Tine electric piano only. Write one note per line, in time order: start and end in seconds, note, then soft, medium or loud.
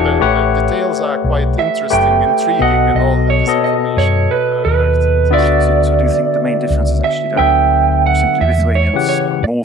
0.00 0.23 E3 medium
0.00 0.23 D4 medium
0.00 0.23 F#4 medium
0.00 0.23 G#4 medium
0.00 0.22 C5 medium
0.00 0.22 C#5 medium
0.00 0.23 D5 medium
0.00 0.23 G#5 medium
0.20 1.41 A3 medium
0.20 1.41 G4 medium
0.20 1.42 B4 medium
0.20 1.42 C#5 medium
0.20 1.42 F#5 loud
1.90 2.59 A3 medium
1.90 2.59 G4 medium
1.90 2.60 B4 medium
1.90 2.60 C#5 medium
1.90 2.60 G5 medium
2.59 3.34 B2 medium
2.59 3.34 B3 medium
2.59 3.35 A4 medium
2.59 3.35 D#5 loud
3.46 4.63 B2 medium
3.46 4.63 B3 medium
3.46 4.63 A4 medium
3.46 4.64 D#5 medium
5.30 6.52 D3 medium
5.30 6.52 B3 medium
5.30 5.40 F4 medium
5.30 6.53 E5 medium
5.39 6.56 F#4 medium
7.36 8.39 D3 medium
7.36 8.40 F#3 medium
7.36 8.40 B3 medium
7.36 8.41 E5 medium
8.93 9.47 C#3 medium
8.93 9.47 E3 medium
8.93 9.47 G4 medium
8.93 9.47 F#5 medium